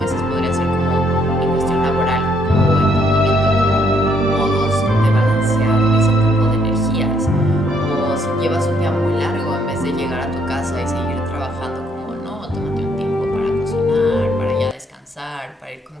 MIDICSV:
0, 0, Header, 1, 11, 480
1, 0, Start_track
1, 0, Tempo, 779221
1, 71, Time_signature, 3, 2, 24, 8
1, 1032, Tempo, 832178
1, 1512, Tempo, 794702
1, 4872, Tempo, 831025
1, 5352, Tempo, 898204
1, 7272, Tempo, 814111
1, 8578, End_track
2, 0, Start_track
2, 0, Title_t, "Flute"
2, 0, Program_c, 0, 73
2, 0, Note_on_c, 0, 82, 104
2, 70, Note_off_c, 0, 82, 0
2, 74, Note_on_c, 0, 81, 117
2, 848, Note_off_c, 0, 81, 0
2, 1035, Note_on_c, 0, 81, 114
2, 1518, Note_on_c, 0, 88, 127
2, 1527, Note_off_c, 0, 81, 0
2, 2458, Note_on_c, 0, 86, 108
2, 2467, Note_off_c, 0, 88, 0
2, 2937, Note_off_c, 0, 86, 0
2, 2941, Note_on_c, 0, 84, 107
2, 3424, Note_on_c, 0, 88, 101
2, 3433, Note_off_c, 0, 84, 0
2, 3909, Note_off_c, 0, 88, 0
2, 4628, Note_on_c, 0, 86, 84
2, 4869, Note_on_c, 0, 84, 75
2, 4877, Note_off_c, 0, 86, 0
2, 5353, Note_on_c, 0, 82, 85
2, 5361, Note_off_c, 0, 84, 0
2, 5829, Note_off_c, 0, 82, 0
2, 5832, Note_on_c, 0, 82, 83
2, 6324, Note_on_c, 0, 81, 62
2, 6332, Note_off_c, 0, 82, 0
2, 7042, Note_off_c, 0, 81, 0
2, 7268, Note_on_c, 0, 79, 77
2, 7991, Note_on_c, 0, 82, 82
2, 8000, Note_off_c, 0, 79, 0
2, 8234, Note_on_c, 0, 84, 87
2, 8242, Note_off_c, 0, 82, 0
2, 8578, Note_off_c, 0, 84, 0
2, 8578, End_track
3, 0, Start_track
3, 0, Title_t, "Violin section"
3, 0, Program_c, 1, 48
3, 0, Note_on_c, 1, 82, 105
3, 64, Note_on_c, 1, 81, 115
3, 71, Note_off_c, 1, 82, 0
3, 1010, Note_off_c, 1, 81, 0
3, 1034, Note_on_c, 1, 81, 127
3, 1503, Note_off_c, 1, 81, 0
3, 1512, Note_on_c, 1, 88, 120
3, 2459, Note_off_c, 1, 88, 0
3, 2460, Note_on_c, 1, 86, 127
3, 2936, Note_on_c, 1, 84, 114
3, 2944, Note_off_c, 1, 86, 0
3, 3423, Note_off_c, 1, 84, 0
3, 3426, Note_on_c, 1, 88, 121
3, 3910, Note_off_c, 1, 88, 0
3, 4627, Note_on_c, 1, 86, 104
3, 4854, Note_off_c, 1, 86, 0
3, 4869, Note_on_c, 1, 84, 93
3, 5351, Note_off_c, 1, 84, 0
3, 5351, Note_on_c, 1, 82, 109
3, 5833, Note_off_c, 1, 82, 0
3, 5841, Note_on_c, 1, 82, 84
3, 6316, Note_off_c, 1, 82, 0
3, 6327, Note_on_c, 1, 81, 73
3, 7043, Note_off_c, 1, 81, 0
3, 7280, Note_on_c, 1, 81, 61
3, 7327, Note_off_c, 1, 81, 0
3, 7520, Note_on_c, 1, 81, 62
3, 7568, Note_off_c, 1, 81, 0
3, 7756, Note_on_c, 1, 81, 57
3, 7803, Note_off_c, 1, 81, 0
3, 7998, Note_on_c, 1, 81, 60
3, 8045, Note_off_c, 1, 81, 0
3, 8234, Note_on_c, 1, 81, 59
3, 8281, Note_off_c, 1, 81, 0
3, 8472, Note_on_c, 1, 81, 56
3, 8519, Note_off_c, 1, 81, 0
3, 8578, End_track
4, 0, Start_track
4, 0, Title_t, "Violin section"
4, 0, Program_c, 2, 48
4, 0, Note_on_c, 2, 70, 99
4, 62, Note_on_c, 2, 69, 115
4, 75, Note_off_c, 2, 70, 0
4, 1028, Note_off_c, 2, 69, 0
4, 1036, Note_on_c, 2, 69, 101
4, 1505, Note_off_c, 2, 69, 0
4, 1508, Note_on_c, 2, 76, 124
4, 2457, Note_off_c, 2, 76, 0
4, 2459, Note_on_c, 2, 74, 94
4, 2941, Note_on_c, 2, 72, 105
4, 2944, Note_off_c, 2, 74, 0
4, 3416, Note_off_c, 2, 72, 0
4, 3428, Note_on_c, 2, 76, 100
4, 3911, Note_off_c, 2, 76, 0
4, 4637, Note_on_c, 2, 74, 105
4, 4859, Note_off_c, 2, 74, 0
4, 4876, Note_on_c, 2, 72, 83
4, 5354, Note_off_c, 2, 72, 0
4, 5358, Note_on_c, 2, 70, 75
4, 5823, Note_off_c, 2, 70, 0
4, 5829, Note_on_c, 2, 70, 72
4, 6310, Note_off_c, 2, 70, 0
4, 6318, Note_on_c, 2, 69, 59
4, 7038, Note_off_c, 2, 69, 0
4, 7272, Note_on_c, 2, 74, 62
4, 7319, Note_off_c, 2, 74, 0
4, 7512, Note_on_c, 2, 74, 51
4, 7560, Note_off_c, 2, 74, 0
4, 7743, Note_on_c, 2, 74, 53
4, 7790, Note_off_c, 2, 74, 0
4, 7991, Note_on_c, 2, 74, 56
4, 8038, Note_off_c, 2, 74, 0
4, 8231, Note_on_c, 2, 74, 53
4, 8278, Note_off_c, 2, 74, 0
4, 8468, Note_on_c, 2, 74, 54
4, 8515, Note_off_c, 2, 74, 0
4, 8578, End_track
5, 0, Start_track
5, 0, Title_t, "Oboe"
5, 0, Program_c, 3, 68
5, 0, Note_on_c, 3, 70, 94
5, 74, Note_on_c, 3, 69, 110
5, 83, Note_off_c, 3, 70, 0
5, 864, Note_off_c, 3, 69, 0
5, 1036, Note_on_c, 3, 69, 110
5, 1491, Note_off_c, 3, 69, 0
5, 1494, Note_on_c, 3, 76, 122
5, 2452, Note_on_c, 3, 74, 95
5, 2461, Note_off_c, 3, 76, 0
5, 2940, Note_off_c, 3, 74, 0
5, 2950, Note_on_c, 3, 72, 111
5, 3418, Note_on_c, 3, 76, 97
5, 3427, Note_off_c, 3, 72, 0
5, 3906, Note_off_c, 3, 76, 0
5, 4633, Note_on_c, 3, 74, 105
5, 4867, Note_on_c, 3, 72, 83
5, 4876, Note_off_c, 3, 74, 0
5, 5354, Note_on_c, 3, 70, 77
5, 5362, Note_off_c, 3, 72, 0
5, 5828, Note_off_c, 3, 70, 0
5, 5831, Note_on_c, 3, 70, 83
5, 6319, Note_on_c, 3, 69, 67
5, 6327, Note_off_c, 3, 70, 0
5, 7039, Note_off_c, 3, 69, 0
5, 8578, End_track
6, 0, Start_track
6, 0, Title_t, "French horn section"
6, 0, Program_c, 4, 60
6, 70, Note_on_c, 4, 67, 100
6, 74, Note_on_c, 4, 60, 113
6, 1489, Note_off_c, 4, 67, 0
6, 1491, Note_off_c, 4, 60, 0
6, 1505, Note_on_c, 4, 58, 102
6, 1508, Note_on_c, 4, 67, 87
6, 2916, Note_off_c, 4, 58, 0
6, 2917, Note_off_c, 4, 67, 0
6, 2925, Note_on_c, 4, 57, 83
6, 2930, Note_on_c, 4, 64, 83
6, 4356, Note_off_c, 4, 57, 0
6, 4359, Note_off_c, 4, 64, 0
6, 4380, Note_on_c, 4, 65, 92
6, 4381, Note_on_c, 4, 55, 88
6, 7066, Note_off_c, 4, 55, 0
6, 7087, Note_off_c, 4, 65, 0
6, 7277, Note_on_c, 4, 67, 98
6, 7972, Note_off_c, 4, 67, 0
6, 7991, Note_on_c, 4, 70, 95
6, 8225, Note_on_c, 4, 72, 96
6, 8230, Note_off_c, 4, 70, 0
6, 8578, Note_off_c, 4, 72, 0
6, 8578, End_track
7, 0, Start_track
7, 0, Title_t, "Grand piano"
7, 0, Program_c, 5, 0
7, 0, Control_c, 5, 64, 127
7, 0, Note_on_c, 5, 60, 65
7, 0, Note_on_c, 5, 65, 80
7, 0, Note_on_c, 5, 72, 65
7, 64, Note_on_c, 5, 41, 86
7, 68, Note_off_c, 5, 60, 0
7, 82, Control_c, 5, 64, 0
7, 84, Note_off_c, 5, 65, 0
7, 88, Note_off_c, 5, 72, 0
7, 180, Control_c, 5, 64, 127
7, 302, Note_on_c, 5, 65, 67
7, 545, Note_on_c, 5, 67, 69
7, 688, Note_off_c, 5, 65, 0
7, 790, Note_on_c, 5, 77, 81
7, 933, Note_off_c, 5, 67, 0
7, 1032, Note_on_c, 5, 72, 73
7, 1176, Note_off_c, 5, 77, 0
7, 1269, Note_on_c, 5, 67, 78
7, 1418, Note_off_c, 5, 72, 0
7, 1486, Note_off_c, 5, 41, 0
7, 1510, Note_on_c, 5, 43, 80
7, 1511, Note_off_c, 5, 67, 0
7, 1523, Control_c, 5, 64, 0
7, 1628, Control_c, 5, 64, 127
7, 1744, Note_on_c, 5, 62, 74
7, 1978, Note_on_c, 5, 67, 72
7, 2124, Note_off_c, 5, 62, 0
7, 2215, Note_on_c, 5, 74, 75
7, 2360, Note_off_c, 5, 67, 0
7, 2454, Note_on_c, 5, 70, 78
7, 2600, Note_off_c, 5, 74, 0
7, 2698, Note_on_c, 5, 67, 59
7, 2844, Note_off_c, 5, 70, 0
7, 2919, Note_off_c, 5, 43, 0
7, 2940, Note_on_c, 5, 45, 80
7, 2943, Note_off_c, 5, 67, 0
7, 2955, Control_c, 5, 64, 0
7, 3063, Control_c, 5, 64, 127
7, 3179, Note_on_c, 5, 60, 69
7, 3419, Note_on_c, 5, 64, 58
7, 3569, Note_off_c, 5, 60, 0
7, 3671, Note_on_c, 5, 72, 72
7, 3810, Note_off_c, 5, 64, 0
7, 3910, Note_on_c, 5, 64, 74
7, 4056, Note_off_c, 5, 72, 0
7, 4151, Note_on_c, 5, 60, 62
7, 4294, Note_off_c, 5, 64, 0
7, 4363, Note_off_c, 5, 45, 0
7, 4385, Note_on_c, 5, 43, 81
7, 4390, Note_off_c, 5, 60, 0
7, 4400, Control_c, 5, 64, 0
7, 4497, Control_c, 5, 64, 127
7, 4629, Note_on_c, 5, 60, 58
7, 4862, Note_on_c, 5, 65, 55
7, 5012, Note_off_c, 5, 60, 0
7, 5109, Note_on_c, 5, 72, 60
7, 5248, Note_off_c, 5, 65, 0
7, 5353, Note_on_c, 5, 65, 58
7, 5494, Note_off_c, 5, 72, 0
7, 5591, Note_on_c, 5, 60, 49
7, 5735, Note_off_c, 5, 65, 0
7, 5810, Note_off_c, 5, 43, 0
7, 5834, Note_off_c, 5, 60, 0
7, 5834, Note_on_c, 5, 41, 63
7, 5844, Control_c, 5, 64, 0
7, 5949, Control_c, 5, 64, 127
7, 6082, Note_on_c, 5, 60, 55
7, 6320, Note_on_c, 5, 67, 45
7, 6468, Note_off_c, 5, 60, 0
7, 6565, Note_on_c, 5, 72, 54
7, 6704, Note_off_c, 5, 67, 0
7, 6804, Note_on_c, 5, 67, 56
7, 6945, Note_off_c, 5, 72, 0
7, 7041, Note_on_c, 5, 60, 45
7, 7184, Note_off_c, 5, 67, 0
7, 7251, Note_off_c, 5, 41, 0
7, 7272, Note_off_c, 5, 60, 0
7, 7274, Note_on_c, 5, 43, 62
7, 7284, Control_c, 5, 64, 0
7, 7390, Control_c, 5, 64, 127
7, 7403, Note_on_c, 5, 58, 51
7, 7523, Note_on_c, 5, 67, 51
7, 7591, Note_off_c, 5, 58, 0
7, 7649, Note_on_c, 5, 58, 41
7, 7711, Note_off_c, 5, 67, 0
7, 7761, Note_on_c, 5, 69, 54
7, 7833, Note_off_c, 5, 58, 0
7, 7874, Note_on_c, 5, 58, 46
7, 7949, Note_off_c, 5, 69, 0
7, 7992, Note_on_c, 5, 67, 52
7, 8065, Note_off_c, 5, 58, 0
7, 8104, Note_on_c, 5, 58, 46
7, 8183, Note_off_c, 5, 67, 0
7, 8224, Note_on_c, 5, 69, 54
7, 8299, Note_off_c, 5, 58, 0
7, 8355, Note_on_c, 5, 67, 46
7, 8419, Note_off_c, 5, 69, 0
7, 8473, Note_off_c, 5, 67, 0
7, 8479, Note_on_c, 5, 69, 50
7, 8578, Note_off_c, 5, 43, 0
7, 8578, Note_off_c, 5, 69, 0
7, 8578, End_track
8, 0, Start_track
8, 0, Title_t, "Viola section"
8, 0, Program_c, 6, 48
8, 69, Note_on_c, 6, 60, 83
8, 71, Note_on_c, 6, 67, 85
8, 1488, Note_off_c, 6, 60, 0
8, 1508, Note_on_c, 6, 58, 81
8, 2917, Note_off_c, 6, 58, 0
8, 2919, Note_off_c, 6, 67, 0
8, 2941, Note_on_c, 6, 64, 89
8, 2942, Note_on_c, 6, 60, 87
8, 4388, Note_off_c, 6, 64, 0
8, 4389, Note_on_c, 6, 65, 86
8, 5811, Note_off_c, 6, 60, 0
8, 5812, Note_off_c, 6, 65, 0
8, 5837, Note_on_c, 6, 67, 65
8, 5838, Note_on_c, 6, 60, 61
8, 6267, Note_off_c, 6, 60, 0
8, 6275, Note_off_c, 6, 67, 0
8, 6326, Note_on_c, 6, 62, 91
8, 6547, Note_off_c, 6, 62, 0
8, 6567, Note_on_c, 6, 60, 74
8, 7042, Note_on_c, 6, 58, 65
8, 7043, Note_off_c, 6, 60, 0
8, 7271, Note_off_c, 6, 58, 0
8, 7278, Note_on_c, 6, 58, 59
8, 7325, Note_off_c, 6, 58, 0
8, 7515, Note_on_c, 6, 58, 52
8, 7562, Note_off_c, 6, 58, 0
8, 7754, Note_on_c, 6, 58, 62
8, 7802, Note_off_c, 6, 58, 0
8, 7990, Note_on_c, 6, 58, 62
8, 8037, Note_off_c, 6, 58, 0
8, 8235, Note_on_c, 6, 58, 55
8, 8283, Note_off_c, 6, 58, 0
8, 8469, Note_on_c, 6, 58, 50
8, 8517, Note_off_c, 6, 58, 0
8, 8578, End_track
9, 0, Start_track
9, 0, Title_t, "Cello section"
9, 0, Program_c, 7, 48
9, 72, Note_on_c, 7, 41, 88
9, 1511, Note_on_c, 7, 43, 107
9, 1513, Note_off_c, 7, 41, 0
9, 2919, Note_off_c, 7, 43, 0
9, 2941, Note_on_c, 7, 45, 97
9, 4364, Note_off_c, 7, 45, 0
9, 4388, Note_on_c, 7, 43, 86
9, 5811, Note_off_c, 7, 43, 0
9, 5829, Note_on_c, 7, 41, 70
9, 7158, Note_off_c, 7, 41, 0
9, 7271, Note_on_c, 7, 43, 75
9, 7698, Note_off_c, 7, 43, 0
9, 7753, Note_on_c, 7, 43, 69
9, 8174, Note_off_c, 7, 43, 0
9, 8231, Note_on_c, 7, 43, 74
9, 8578, Note_off_c, 7, 43, 0
9, 8578, End_track
10, 0, Start_track
10, 0, Title_t, "Timpani"
10, 0, Program_c, 8, 47
10, 1505, Note_on_c, 8, 43, 101
10, 2194, Note_off_c, 8, 43, 0
10, 4387, Note_on_c, 8, 43, 91
10, 5083, Note_off_c, 8, 43, 0
10, 7271, Note_on_c, 8, 43, 74
10, 7969, Note_off_c, 8, 43, 0
10, 8578, End_track
11, 0, Start_track
11, 0, Title_t, "Double bass section"
11, 0, Program_c, 10, 48
11, 74, Note_on_c, 10, 29, 106
11, 1509, Note_on_c, 10, 31, 106
11, 1514, Note_off_c, 10, 29, 0
11, 2918, Note_off_c, 10, 31, 0
11, 2942, Note_on_c, 10, 33, 97
11, 4364, Note_off_c, 10, 33, 0
11, 4387, Note_on_c, 10, 31, 84
11, 5811, Note_off_c, 10, 31, 0
11, 5834, Note_on_c, 10, 29, 67
11, 7161, Note_off_c, 10, 29, 0
11, 7271, Note_on_c, 10, 31, 78
11, 7697, Note_off_c, 10, 31, 0
11, 7753, Note_on_c, 10, 31, 69
11, 8174, Note_off_c, 10, 31, 0
11, 8228, Note_on_c, 10, 31, 67
11, 8578, Note_off_c, 10, 31, 0
11, 8578, End_track
0, 0, End_of_file